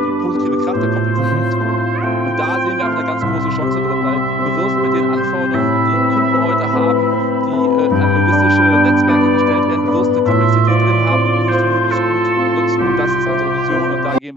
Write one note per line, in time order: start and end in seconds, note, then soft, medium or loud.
0.00 0.77 G2 soft
0.00 0.78 G2 soft
0.00 0.34 B3 soft
0.00 0.34 D4 soft
0.00 0.70 D4 soft
0.00 0.78 D4 soft
0.00 0.35 G4 soft
0.00 0.78 G4 soft
0.00 0.78 A4 soft
0.00 0.28 B4 medium
0.00 0.32 B4 soft
0.00 0.78 D5 soft
0.00 0.78 B5 soft
0.00 0.71 D6 soft
0.33 0.71 B3 soft
0.33 0.71 D4 soft
0.33 0.71 G4 soft
0.33 0.78 B4 soft
0.73 3.26 A2 soft
0.73 1.16 A2 soft
0.73 2.92 F4 soft
0.73 2.04 C5 medium
0.73 5.31 C6 soft
1.17 1.56 C4 soft
1.17 3.60 C4 soft
1.17 1.56 F4 soft
1.60 1.99 A3 soft
1.60 1.99 C4 soft
1.60 3.26 F4 soft
1.60 1.99 F4 soft
2.02 2.40 A3 soft
2.02 2.40 C4 soft
2.02 2.40 F4 soft
2.02 2.81 A4 soft
2.02 2.83 G5 medium
2.43 2.79 C4 soft
2.43 2.80 F4 soft
2.43 4.76 C5 soft
2.82 3.18 A3 soft
2.82 3.18 C4 soft
2.82 3.18 F4 soft
2.82 3.25 A4 soft
2.82 3.20 F5 medium
3.21 3.61 C2 soft
3.21 5.57 C3 soft
3.21 7.88 C4 medium
3.21 5.11 E5 medium
3.61 5.92 C4 soft
3.61 3.97 C4 soft
3.61 3.97 G4 soft
4.00 4.35 G3 soft
4.00 4.35 C4 soft
4.00 6.30 E4 soft
4.00 4.35 G4 soft
4.38 4.73 G3 soft
4.38 4.74 C4 soft
4.38 5.14 G4 soft
4.38 4.74 G4 soft
4.77 5.12 C4 soft
4.77 5.12 G4 soft
4.77 7.10 C5 soft
5.15 5.50 G3 soft
5.15 5.50 C4 soft
5.15 5.50 G4 soft
5.15 5.57 G4 soft
5.15 5.56 C5 medium
5.54 5.92 A2 medium
5.54 7.95 A2 medium
5.54 7.64 E5 medium
5.54 10.22 B5 medium
5.93 6.28 C4 soft
5.93 6.29 B4 soft
6.32 6.68 A3 soft
6.32 6.68 C4 soft
6.32 7.94 E4 soft
6.32 6.68 B4 soft
6.71 7.08 A3 soft
6.71 7.08 C4 soft
6.71 7.50 B4 soft
6.71 7.09 B4 soft
7.11 7.48 C4 soft
7.11 7.48 B4 soft
7.11 7.94 C5 medium
7.51 7.88 A3 soft
7.51 7.88 C4 soft
7.51 9.07 B4 medium
7.51 7.88 B4 soft
7.90 10.29 G2 medium
7.90 8.30 G2 medium
7.90 9.95 D4 medium
7.90 9.10 G5 loud
8.30 10.29 D4 soft
8.30 8.66 D4 soft
8.30 8.66 D5 soft
8.69 9.05 B3 soft
8.69 9.06 D4 soft
8.69 10.29 G4 soft
8.69 9.06 D5 soft
9.08 9.43 B3 soft
9.08 9.44 D4 soft
9.08 9.84 B4 medium
9.08 9.87 D5 medium
9.08 9.44 D5 soft
9.47 9.83 D4 soft
9.47 10.30 D5 soft
9.47 9.83 D5 soft
9.86 10.23 B3 soft
9.86 10.23 D4 soft
9.86 10.29 B4 medium
9.86 10.23 D5 soft
10.25 12.83 A2 medium
10.25 10.66 A2 medium
10.25 14.11 F4 medium
10.25 10.69 E5 medium
10.25 14.19 C6 medium
10.67 13.24 C4 soft
10.67 11.04 F4 soft
10.67 11.05 C5 soft
10.67 11.50 D5 medium
11.09 11.46 C4 soft
11.09 11.91 F4 soft
11.09 11.46 F4 soft
11.09 11.46 C5 soft
11.49 11.89 C4 soft
11.49 11.89 F4 soft
11.49 14.19 A4 soft
11.49 11.92 C5 medium
11.49 11.89 C5 soft
11.91 12.83 F4 soft
11.91 12.32 F4 soft
11.91 12.78 A4 medium
11.91 12.32 C5 soft
12.36 12.76 C4 soft
12.36 12.77 F4 soft
12.36 12.77 C5 soft
12.79 13.24 C2 soft
12.79 14.19 C3 soft
12.79 14.11 G4 medium
13.25 14.19 C4 soft
13.25 13.67 C5 soft
13.25 13.66 E5 soft
13.69 14.10 C4 soft
13.69 14.19 G4 soft
13.69 14.11 C5 soft
13.69 14.11 E5 soft
14.13 14.19 C4 medium
14.13 14.19 C4 soft
14.13 14.19 E4 soft
14.13 14.19 G4 medium
14.13 14.19 C5 soft
14.13 14.19 C5 medium